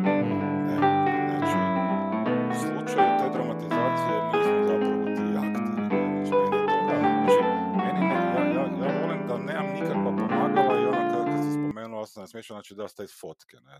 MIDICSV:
0, 0, Header, 1, 2, 480
1, 0, Start_track
1, 0, Key_signature, 1, "major"
1, 0, Tempo, 366077
1, 52, Time_signature, 4, 2, 24, 8
1, 15355, End_track
2, 0, Start_track
2, 0, Title_t, "Hollow-body jazz guitar"
2, 0, Program_c, 0, 26
2, 50, Note_on_c, 0, 43, 63
2, 61, Note_on_c, 0, 50, 41
2, 72, Note_on_c, 0, 59, 44
2, 81, Note_on_c, 0, 62, 90
2, 261, Note_off_c, 0, 62, 0
2, 403, Note_on_c, 0, 64, 87
2, 518, Note_off_c, 0, 50, 0
2, 534, Note_on_c, 0, 50, 56
2, 1006, Note_off_c, 0, 50, 0
2, 1021, Note_on_c, 0, 50, 67
2, 1036, Note_off_c, 0, 64, 0
2, 1078, Note_on_c, 0, 67, 105
2, 1396, Note_on_c, 0, 66, 98
2, 1475, Note_off_c, 0, 50, 0
2, 1490, Note_on_c, 0, 50, 61
2, 1843, Note_off_c, 0, 67, 0
2, 1863, Note_on_c, 0, 64, 83
2, 1960, Note_off_c, 0, 43, 0
2, 1971, Note_off_c, 0, 59, 0
2, 1977, Note_off_c, 0, 50, 0
2, 1989, Note_on_c, 0, 42, 72
2, 2014, Note_off_c, 0, 66, 0
2, 2304, Note_on_c, 0, 60, 43
2, 2467, Note_off_c, 0, 42, 0
2, 2479, Note_on_c, 0, 43, 57
2, 2783, Note_on_c, 0, 45, 56
2, 2784, Note_off_c, 0, 43, 0
2, 2929, Note_off_c, 0, 60, 0
2, 2948, Note_off_c, 0, 45, 0
2, 2957, Note_on_c, 0, 47, 74
2, 2963, Note_on_c, 0, 51, 50
2, 2970, Note_off_c, 0, 64, 0
2, 2971, Note_on_c, 0, 57, 52
2, 2979, Note_on_c, 0, 59, 49
2, 3282, Note_on_c, 0, 66, 46
2, 3420, Note_off_c, 0, 51, 0
2, 3433, Note_off_c, 0, 47, 0
2, 3436, Note_on_c, 0, 51, 57
2, 3741, Note_off_c, 0, 59, 0
2, 3757, Note_on_c, 0, 59, 48
2, 3892, Note_off_c, 0, 51, 0
2, 3901, Note_off_c, 0, 57, 0
2, 3904, Note_off_c, 0, 66, 0
2, 3909, Note_on_c, 0, 67, 108
2, 3917, Note_off_c, 0, 59, 0
2, 3919, Note_on_c, 0, 40, 64
2, 3930, Note_on_c, 0, 52, 43
2, 3932, Note_on_c, 0, 57, 48
2, 3944, Note_on_c, 0, 62, 47
2, 4223, Note_off_c, 0, 67, 0
2, 4223, Note_on_c, 0, 66, 89
2, 4381, Note_off_c, 0, 52, 0
2, 4396, Note_on_c, 0, 52, 63
2, 4861, Note_off_c, 0, 66, 0
2, 4866, Note_on_c, 0, 64, 99
2, 4881, Note_on_c, 0, 47, 68
2, 5342, Note_off_c, 0, 52, 0
2, 5356, Note_off_c, 0, 47, 0
2, 5357, Note_on_c, 0, 52, 61
2, 5662, Note_off_c, 0, 64, 0
2, 5683, Note_on_c, 0, 68, 107
2, 5815, Note_off_c, 0, 52, 0
2, 5824, Note_off_c, 0, 40, 0
2, 5824, Note_off_c, 0, 57, 0
2, 5829, Note_on_c, 0, 44, 61
2, 5830, Note_off_c, 0, 62, 0
2, 5837, Note_on_c, 0, 60, 48
2, 5851, Note_on_c, 0, 63, 47
2, 6139, Note_off_c, 0, 63, 0
2, 6155, Note_on_c, 0, 63, 46
2, 6296, Note_off_c, 0, 60, 0
2, 6312, Note_on_c, 0, 60, 56
2, 6626, Note_off_c, 0, 63, 0
2, 6641, Note_on_c, 0, 63, 46
2, 6766, Note_off_c, 0, 44, 0
2, 6781, Note_on_c, 0, 44, 69
2, 7096, Note_off_c, 0, 63, 0
2, 7111, Note_on_c, 0, 63, 44
2, 7272, Note_on_c, 0, 46, 56
2, 7554, Note_off_c, 0, 44, 0
2, 7570, Note_on_c, 0, 44, 66
2, 7585, Note_off_c, 0, 46, 0
2, 7732, Note_off_c, 0, 44, 0
2, 7733, Note_off_c, 0, 60, 0
2, 7737, Note_off_c, 0, 63, 0
2, 7737, Note_on_c, 0, 43, 65
2, 7746, Note_on_c, 0, 50, 45
2, 7760, Note_on_c, 0, 59, 48
2, 7764, Note_off_c, 0, 68, 0
2, 7770, Note_on_c, 0, 64, 40
2, 8290, Note_on_c, 0, 71, 73
2, 8547, Note_off_c, 0, 71, 0
2, 8552, Note_on_c, 0, 68, 84
2, 8717, Note_off_c, 0, 68, 0
2, 8757, Note_on_c, 0, 69, 95
2, 9003, Note_off_c, 0, 50, 0
2, 9019, Note_on_c, 0, 50, 63
2, 9035, Note_off_c, 0, 64, 0
2, 9048, Note_off_c, 0, 69, 0
2, 9049, Note_on_c, 0, 62, 50
2, 9186, Note_on_c, 0, 45, 60
2, 9206, Note_off_c, 0, 62, 0
2, 9225, Note_on_c, 0, 67, 77
2, 9480, Note_off_c, 0, 43, 0
2, 9496, Note_on_c, 0, 43, 65
2, 9502, Note_off_c, 0, 45, 0
2, 9522, Note_off_c, 0, 67, 0
2, 9541, Note_on_c, 0, 71, 107
2, 9651, Note_off_c, 0, 43, 0
2, 9656, Note_on_c, 0, 42, 67
2, 9657, Note_off_c, 0, 59, 0
2, 9661, Note_off_c, 0, 50, 0
2, 9666, Note_on_c, 0, 54, 47
2, 9676, Note_on_c, 0, 57, 44
2, 9686, Note_on_c, 0, 60, 44
2, 9692, Note_off_c, 0, 71, 0
2, 9736, Note_on_c, 0, 69, 73
2, 10138, Note_off_c, 0, 42, 0
2, 10144, Note_on_c, 0, 43, 57
2, 10185, Note_off_c, 0, 69, 0
2, 10213, Note_on_c, 0, 66, 73
2, 10443, Note_off_c, 0, 43, 0
2, 10448, Note_on_c, 0, 42, 61
2, 10495, Note_off_c, 0, 66, 0
2, 10511, Note_on_c, 0, 64, 79
2, 10610, Note_off_c, 0, 54, 0
2, 10612, Note_off_c, 0, 42, 0
2, 10614, Note_off_c, 0, 57, 0
2, 10617, Note_on_c, 0, 41, 79
2, 10619, Note_off_c, 0, 60, 0
2, 10628, Note_on_c, 0, 53, 50
2, 10643, Note_on_c, 0, 55, 55
2, 10656, Note_off_c, 0, 64, 0
2, 10687, Note_on_c, 0, 65, 88
2, 10972, Note_off_c, 0, 65, 0
2, 10981, Note_on_c, 0, 62, 81
2, 11174, Note_off_c, 0, 62, 0
2, 11174, Note_on_c, 0, 63, 90
2, 11464, Note_off_c, 0, 63, 0
2, 11464, Note_on_c, 0, 61, 88
2, 11565, Note_off_c, 0, 41, 0
2, 11568, Note_off_c, 0, 53, 0
2, 11582, Note_on_c, 0, 40, 71
2, 11596, Note_on_c, 0, 52, 34
2, 11597, Note_off_c, 0, 55, 0
2, 11602, Note_on_c, 0, 55, 47
2, 11653, Note_off_c, 0, 61, 0
2, 11653, Note_on_c, 0, 62, 69
2, 12550, Note_off_c, 0, 55, 0
2, 12555, Note_on_c, 0, 55, 49
2, 12841, Note_off_c, 0, 52, 0
2, 12857, Note_on_c, 0, 52, 58
2, 13024, Note_off_c, 0, 40, 0
2, 13030, Note_on_c, 0, 43, 61
2, 13058, Note_off_c, 0, 62, 0
2, 13340, Note_off_c, 0, 43, 0
2, 13346, Note_on_c, 0, 45, 67
2, 13484, Note_off_c, 0, 52, 0
2, 13489, Note_off_c, 0, 45, 0
2, 13494, Note_on_c, 0, 46, 64
2, 13507, Note_on_c, 0, 50, 45
2, 13511, Note_off_c, 0, 55, 0
2, 13516, Note_on_c, 0, 56, 45
2, 13521, Note_on_c, 0, 60, 43
2, 13534, Note_on_c, 0, 65, 47
2, 13831, Note_off_c, 0, 65, 0
2, 13851, Note_on_c, 0, 67, 91
2, 14001, Note_off_c, 0, 67, 0
2, 14026, Note_on_c, 0, 68, 90
2, 14316, Note_off_c, 0, 68, 0
2, 14331, Note_on_c, 0, 65, 98
2, 14752, Note_off_c, 0, 50, 0
2, 14766, Note_off_c, 0, 46, 0
2, 14768, Note_on_c, 0, 50, 59
2, 14958, Note_off_c, 0, 65, 0
2, 15355, Note_off_c, 0, 50, 0
2, 15355, Note_off_c, 0, 56, 0
2, 15355, Note_off_c, 0, 60, 0
2, 15355, End_track
0, 0, End_of_file